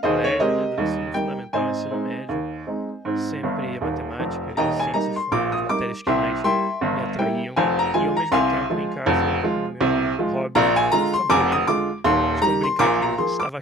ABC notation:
X:1
M:2/4
L:1/16
Q:"Swing 16ths" 1/4=80
K:Ab
V:1 name="Upright piano"
[Ace] d [GBe]4 g2 | [cea]8- | [cea]6 z2 | [K:Eb] [egb] a b c' d' e' d'2 |
[=egc']2 [egc']4 g2 | [cfa] b a b [fac']4- | [fac']8 | [dfb] a b c' [abd'] e' d'2 |
c'2 b c' [abd'] b c' d' |]
V:2 name="Upright piano" clef=bass
E,,2 [A,C]2 [E,,G,]2 [G,B,E]2 | [A,,C]2 [A,CE]2 E,,2 [A,CE]2 | [A,,C]2 [G,,,G,,]2 [E,,,E,,]2 [F,,,F,,]2 | [K:Eb] [E,,,E,,]2 [G,B,E]2 [B,,,B,,]2 [G,B,E]2 |
[C,,C,]2 [G,B,=E]2 [G,,,G,,]2 [G,B,E]2 | [F,,,F,,]2 [F,A,F]2 [C,,C,]2 [F,A,F]2 | [F,,,F,,]2 [F,A,F]2 [C,,C,]2 [F,A,F]2 | [B,,,B,,]2 [D,A,F]2 [F,,,F,,]2 [D,A,F]2 |
[E,,,E,,]2 [E,G,G]2 [B,,,B,,]2 [F,B,A]2 |]